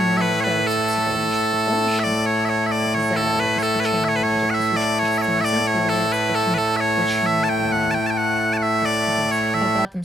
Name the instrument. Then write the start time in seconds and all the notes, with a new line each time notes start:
bagpipes
Already playing: A2 A3
0.00 C#5
0.17 E5
0.21 B4
0.40 B4 C#5
0.67 A4
1.99 E5
2.04 D5
2.26 C#5
2.45 E5
2.49 C#5
2.66 E5
2.72 D5
2.94 C#5
3.16 A4
3.40 B4
3.58 C#5
3.63 A4
3.80 B4
3.86 A4
4.04 C#5 E5
4.16 B4
4.23 C#5
4.50 F#5
4.54 E5
4.76 D5
4.99 C#5
5.18 C#5 E5
5.41 D5 E5
5.67 C#5
5.89 A4
6.12 B4
6.35 A4
6.54 A4 B4
6.77 C#5 E5
7.26 E5
7.44 A5
7.49 G5
7.72 F#5
7.91 G5 A5
8.06 G5 A5
8.17 F#5
8.53 A5
8.57 F#5
8.63 E5
8.85 D5
9.31 C#5
9.54 E5